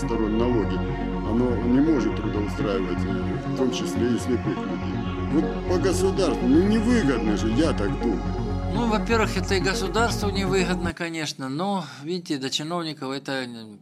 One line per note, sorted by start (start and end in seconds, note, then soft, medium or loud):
0.00 3.93 F#1 medium
0.00 0.07 C#3 loud
0.00 10.90 F#3 medium
0.00 10.90 C#4 medium
0.00 10.90 F4 medium
0.00 4.59 A#4 medium
0.15 0.22 A#3 medium
0.27 0.31 F#3 medium
0.39 0.47 F#2 medium
0.51 0.59 A#2 medium
0.64 0.71 F#2 medium
0.76 0.84 F#2 medium
0.89 0.93 C#3 medium
1.01 1.08 A#3 medium
1.13 1.17 F#3 medium
1.25 1.33 F#2 medium
1.38 1.45 A#2 medium
1.50 1.57 F#2 medium
1.62 1.70 F#2 medium
1.74 1.79 C#3 loud
1.86 1.94 A#3 medium
1.99 2.03 F#3 medium
2.11 2.19 F#2 medium
2.23 2.31 A#2 medium
2.35 2.43 F#2 medium
2.48 2.55 F#2 medium
2.60 2.65 C#3 loud
2.72 2.80 A#3 medium
2.85 2.89 F#3 medium
2.97 3.05 F#2 medium
3.09 3.17 A#2 medium
3.22 3.29 F#2 medium
3.34 3.38 C#3 medium
3.46 3.54 C#3 medium
3.58 3.63 C#4 medium
3.71 3.82 F3 medium
3.83 3.91 F3 medium
3.95 10.90 F#1 medium
3.95 4.03 F#2 medium
4.08 4.15 A#2 medium
4.20 4.28 F#2 medium
4.32 4.40 F#2 medium
4.44 4.49 C#3 loud
4.44 10.90 G#4 medium
4.57 4.65 A#3 medium
4.69 4.74 F#3 medium
4.82 4.89 F#2 medium
4.94 5.01 A#2 medium
5.06 5.14 F#2 medium
5.18 5.26 F#2 medium
5.30 5.35 C#3 loud
5.43 5.50 A#3 medium
5.55 5.60 F#3 medium
5.67 5.75 F#2 medium
5.80 5.87 A#2 medium
5.92 6.00 F#2 medium
6.04 6.12 F#2 medium
6.17 6.21 C#3 medium
6.29 6.37 A#3 medium
6.41 6.46 F#3 medium
6.53 6.61 F#2 medium
6.66 6.73 A#2 medium
6.78 6.86 F#2 medium
6.90 6.98 F#2 medium
7.03 7.07 C#3 loud
7.15 7.23 A#3 medium
7.27 7.32 F#3 medium
7.39 7.47 F#2 medium
7.52 7.60 A#2 medium
7.64 7.72 F#2 medium
7.76 7.84 F#2 medium
7.89 7.93 C#3 loud
8.01 8.09 A#3 medium
8.13 8.18 F#3 medium
8.25 8.33 F#2 medium
8.38 8.46 A#2 medium
8.50 8.58 F#2 medium
8.62 8.70 F#2 medium
8.75 8.79 C#3 loud
8.87 8.95 A#3 medium
8.99 9.04 F#3 medium
9.12 9.19 F#2 medium
9.24 9.32 A#2 medium
9.36 9.44 F#2 medium
9.49 9.56 F#2 medium
9.61 9.66 C#3 loud
9.73 9.81 A#3 medium
9.86 9.90 F#3 medium
9.98 10.06 F#2 medium
10.10 10.18 A#2 medium
10.22 10.30 F#2 medium
10.35 10.42 F#2 medium
10.47 10.52 C#3 loud
10.59 10.67 A#3 medium
10.72 10.76 F#3 medium
10.84 10.90 F#2 medium